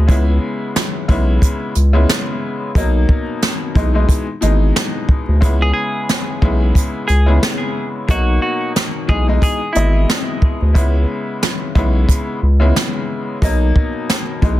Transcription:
0.08 C#2 C#3 G#3 B3 E4, kick, closed hi-hat
0.76 snare, closed hi-hat
1.08 B1 C#3 G#3 B3 E4, kick, closed hi-hat
1.42 kick, closed hi-hat
1.75 C#2, closed hi-hat
1.93 C#3 G#3 B3 E4
2.09 snare, closed hi-hat
2.75 B1 B2 F#3 A#3 D#4, kick, closed hi-hat
3.09 kick
3.42 snare, closed hi-hat
3.74 B1 B2 E3 G#3 D#4, kick, closed hi-hat
3.94 B2 E3 G#3 D#4
4.09 kick, closed hi-hat
4.41 G#1 B2 E3 G#3 D#4, closed hi-hat
4.76 snare, closed hi-hat
5.09 kick
5.28 D2
5.41 C#2 C#3 G#3 B3 E4, kick, closed hi-hat
5.62 G#4
5.73 G#4
6.09 snare, closed hi-hat
6.42 B1 C#3 G#3 B3 E4, kick
6.75 kick, closed hi-hat
7.08 C#2 G#4, closed hi-hat
7.26 C#3 G#3 B3 E4
7.43 snare, closed hi-hat
8.08 B1 B2 F#3 A#3 D#4 F#4, kick, closed hi-hat
8.42 F#4
8.76 snare, closed hi-hat
9.08 B1 B2 E3 G#3 D#4 G#4, kick
9.27 B2 E3 G#3 D#4
9.42 G#4, kick, closed hi-hat
9.73 G#1 B2 E3 G#3 E4 D#5, closed hi-hat
10.10 snare, closed hi-hat
10.42 kick
10.62 D2
10.74 C#2 C#3 G#3 B3 E4, kick, closed hi-hat
11.42 snare, closed hi-hat
11.75 B1 C#3 G#3 B3 E4, kick, closed hi-hat
12.09 kick, closed hi-hat
12.43 C#2
12.60 C#3 G#3 B3 E4
12.76 snare, closed hi-hat
13.42 B1 B2 F#3 A#3 D#4, kick, closed hi-hat
13.76 kick
14.09 snare, closed hi-hat
14.41 B1 B2 E3 G#3 D#4, kick, closed hi-hat

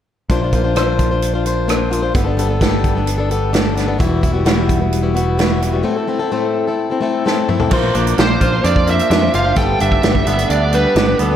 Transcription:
0.29 A#1 A#3 D4 F4 C5, kick, closed hi-hat
0.42 D4 F4 C5
0.52 A#3 D4 F4 C5, kick, closed hi-hat
0.64 D4 F4 C5
0.75 A#3 D4 F4 C5, cross-stick, closed hi-hat
0.99 kick, closed hi-hat
1.11 D4 F4 C5
1.22 closed hi-hat
1.34 D4 F4 C5
1.45 A#3 D4 F4 C5, closed hi-hat
1.68 A#3 D4 F4 C5, cross-stick, closed hi-hat
1.91 A#3 D4 F4 C5, closed hi-hat
2.02 D4 F4 C5
2.14 G1 G3 B3 D4 A4, kick, closed hi-hat
2.25 B3 D4 A4
2.37 G3 B3 D4 A4, closed hi-hat
2.49 B3 D4 A4
2.61 G3 B3 D4 A4, kick, snare, closed hi-hat
2.84 kick, closed hi-hat
2.95 B3 D4 A4
3.07 closed hi-hat
3.18 B3 D4 A4
3.30 G3 B3 D4 A4, closed hi-hat
3.53 G3 B3 D4 A4, snare, closed hi-hat
3.76 G3 B3 D4 A4, snare, closed hi-hat
3.87 B3 D4 A4
3.98 E1 E2 E3 G3 B3 E4 F#4, kick, closed hi-hat
4.21 G3 B3 E4 F#4, kick, closed hi-hat
4.32 G3 B3 E4 F#4
4.45 E2 E3 G3 B3 E4 F#4, snare, closed hi-hat
4.69 kick, closed hi-hat
4.80 G3 B3 E4 F#4
4.93 closed hi-hat
5.03 G3 B3 E4 F#4
5.14 G3 B3 E4 F#4, closed hi-hat
5.37 E2 E3 G3 B3 E4 F#4, snare, closed hi-hat
5.62 G3 B3 E4 F#4, closed hi-hat
5.72 G3 B3 E4 F#4
5.83 A2 A3 C4 E4 A4
5.96 C4 E4 A4
6.08 A3 C4 E4 A4
6.19 C4 E4 A4
6.32 A2 A3 C4 E4 A4
6.67 C4 E4 A4
6.90 C4 E4 A4
7.01 A3 C4 E4 A4
7.25 A2 A3 C4 E4 A4, snare
7.49 A3 C4 E4 A4, mid tom
7.60 C4 E4 A4, floor tom
7.71 A#1 A#3 D4 F4 C5, kick, crash
7.95 A#1 A#3 D4 F4 C5, closed hi-hat
8.07 closed hi-hat
8.18 A#1 A#3 D4 F4 C5, snare, closed hi-hat
8.41 A#1 A#3 D4 F4 C5, kick, closed hi-hat
8.52 D4 F4 C5
8.64 F2 D4 D5, closed hi-hat
8.76 kick
8.87 A#3 D4 F4 C5 E5, closed hi-hat
8.99 closed hi-hat
9.10 F2 A#3 D4 F4 C5, snare, closed hi-hat
9.21 D4 F4 C5
9.33 F#1 A#3 D4 F4 C5 F5, closed hi-hat
9.44 D4 F4 C5
9.56 G1 G3 B3 D4 A4 G5, kick, closed hi-hat
9.78 G1 G3 B3 D4 A4 E5, closed hi-hat
9.92 kick
10.02 G1 G3 B3 D4 A4, snare, closed hi-hat
10.15 kick
10.25 G1 G3 B3 D4 A4, closed hi-hat
10.36 B3 D4 A4, closed hi-hat
10.50 D2 D4 D5, closed hi-hat
10.73 G3 B3 D4 A4 B4, closed hi-hat
10.95 G1 G3 B3 D4 A4, snare, closed hi-hat
11.08 B3 D4 A4
11.19 D2 G3 B3 D4 A4, closed hi-hat
11.30 B3 D4 A4

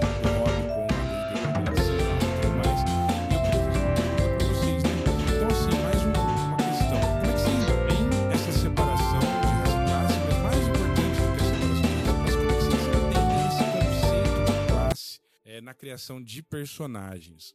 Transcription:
Already playing: D5
0.01 G1 G3 A#3 D4 G4 A4 A#4, kick, snare, crash
0.24 G1 G3 A#3 D4 G4 A4 A#4 D5, kick, snare
0.45 G1 G3 A#3 D4 G4 A4 A#4, kick, snare
0.69 E5
0.89 C2 E3 G3 C4 E4 G4, kick, snare, crash
1.34 snare
1.44 high tom
1.55 mid tom
1.66 floor tom
1.71 A#4
1.77 F1 C3 F3 A3 C4 F4 A4, kick, crash, tambourine
1.99 G4, kick, closed hi-hat, tambourine
2.10 F1
2.20 C4 F4 A4 C5, snare, closed hi-hat, tambourine
2.42 A1 C4 F4 A4, kick, closed hi-hat, tambourine
2.63 C2 C4 F4 A4 G5, kick, closed hi-hat, tambourine
2.86 F2 G5, closed hi-hat, tambourine
3.09 C4 D4 F4 A4 F5, snare, closed hi-hat, tambourine
3.30 F1 C4 E5, kick, closed hi-hat, tambourine
3.43 snare
3.52 E1 E3 G3 C4 E4 G4, kick, closed hi-hat, tambourine
3.74 D4 D5, kick, closed hi-hat, tambourine
3.85 E1
3.96 C4 E4 G4 D5, snare, closed hi-hat, tambourine
4.17 G1 C4 E4 G4 C5, kick, closed hi-hat, tambourine
4.40 G1 C4 E4 G4, kick, closed hi-hat, tambourine
4.61 E2 C4, closed hi-hat, tambourine
4.84 C4 D4 E4 G4, snare, closed hi-hat, tambourine
4.96 snare
5.06 D2 F#3 A3 D4 F#4 A4, kick, closed hi-hat, tambourine
5.18 snare
5.27 D4 A4, kick, closed hi-hat, tambourine
5.50 F#4, kick, closed hi-hat, tambourine
5.60 D2
5.71 D4 F#4 A4 D5, snare, closed hi-hat, tambourine
5.93 D2 D4 F#4 A4, kick, closed hi-hat, tambourine
6.14 A1 D4 F#4 A4 A5, kick, closed hi-hat, tambourine
6.27 snare
6.36 D3, closed hi-hat, tambourine
6.58 D4 F#4 A4 F#5, snare, closed hi-hat, tambourine
6.70 snare
6.80 G#1 C4 E5, kick, closed hi-hat, tambourine
6.93 snare
7.02 G1 G3 A#3 D4 G4 A#4 A5, kick, closed hi-hat, tambourine
7.24 D4 D5, kick, closed hi-hat, tambourine
7.36 G1
7.45 A#3 F4 G4 A4, snare, closed hi-hat, tambourine
7.62 B4
7.67 A#1 A#3 G4 A4 C5, kick, closed hi-hat, tambourine
7.89 D2 A#3 G4 A5, kick, closed hi-hat, tambourine
8.11 G2 C4, closed hi-hat, tambourine
8.33 A#3 D4 G4 A4, snare, closed hi-hat, tambourine
8.45 snare
8.55 F#1, kick, closed hi-hat, tambourine
8.77 F1 A3 C4 F4 A4 C5 A5 C6, kick, closed hi-hat, tambourine
8.99 G4, kick, closed hi-hat, tambourine
9.10 F1
9.20 C4 F4 A4 G5, snare, closed hi-hat, tambourine
9.32 muted fingered electric bass stroke
9.43 A1 C4 F4 A4, kick, closed hi-hat, tambourine
9.65 C2 C4 F4 A4 D5 F5 D6, kick, closed hi-hat, tambourine
9.86 F2 F5, closed hi-hat, tambourine
10.09 C4 D4 F4 A4, snare, closed hi-hat, tambourine
10.14 D5
10.30 F1 C4, kick, closed hi-hat, tambourine
10.35 C5
10.52 E1 G3 C4 E4 G4 C5 C6, kick, closed hi-hat, tambourine
10.74 D4, kick, closed hi-hat, tambourine
10.85 E1
10.96 C4 E4 G4, snare, closed hi-hat, tambourine
11.17 G1 C4 E4 G4, kick, closed hi-hat, tambourine
11.39 G1 C4 E4 G4 E5 E6, kick, closed hi-hat, tambourine
11.52 snare
11.61 E2 C4, closed hi-hat, tambourine
11.83 C4 D4 E4 G4, snare, closed hi-hat, tambourine
11.95 snare
12.05 D2 A3 D4 F#4 A4 D5 D6, kick, closed hi-hat, tambourine
12.27 D4 A4, kick, closed hi-hat, tambourine
12.49 F#4, kick, closed hi-hat, tambourine
12.61 D2
12.70 D4 F#4 A4 C5, snare, closed hi-hat, tambourine
12.93 D2 D4 F#4 A4, kick, closed hi-hat, tambourine
13.15 A1 D4 F#4 A4 F#5, kick, closed hi-hat, tambourine
13.28 snare
13.36 D3 E5 E6, closed hi-hat, tambourine
13.59 D4 F#4 A4 E5, snare, closed hi-hat, tambourine
13.71 snare
13.81 G#1 C4 D5, kick, open hi-hat, tambourine
14.02 G1 G3 A#3 D4 G4 A#4 D5 A5 D6, kick, closed hi-hat, tambourine
14.25 D4 D5, kick, closed hi-hat, tambourine
14.36 G1
14.46 A#3 D4 G4 A4, snare, closed hi-hat, tambourine
14.69 A#1 A#3 G4 A4 E5, kick, closed hi-hat, tambourine

